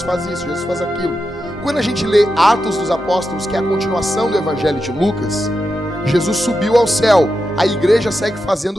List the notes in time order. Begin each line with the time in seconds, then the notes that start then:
Already playing: F1 F2 C3 G#3 C4 F4 G4 C5 F5 F6
0.04 G#3 F4 F5
0.27 F4
0.50 G#4 C5
0.74 G#4
0.97 F5
1.20 G#4
1.41 G1 G2 C4 D#4 G4 C5 D#5 D#6
1.65 G3
1.85 C4 G4 G5
2.10 G4
2.32 D#4 C5
2.75 F4 G5
2.98 C5
3.18 G2 G4 C5 G5 D#6
3.42 G3
3.65 C4
4.10 D#4 C5
4.55 A#4
4.77 C5
4.97 G#1 G#2 C4 D#4 G#4 C5 D#5 D#6
5.22 D#3
5.45 C4 A#4
5.90 F4 C5 F5
6.61 C5
6.83 G#2 D#4 G#4 C5 D#5 D#6
6.88 D#4
7.09 D#3
7.33 C4 D4 D5
7.82 F4 C5
8.29 D#4 D#5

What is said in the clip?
faz isso, Jesus faz aquilo. Quando a gente lê Atos dos Apóstolos, que é a continuação do Evangelho de Lucas, Jesus subiu ao céu. a igreja segue fazendo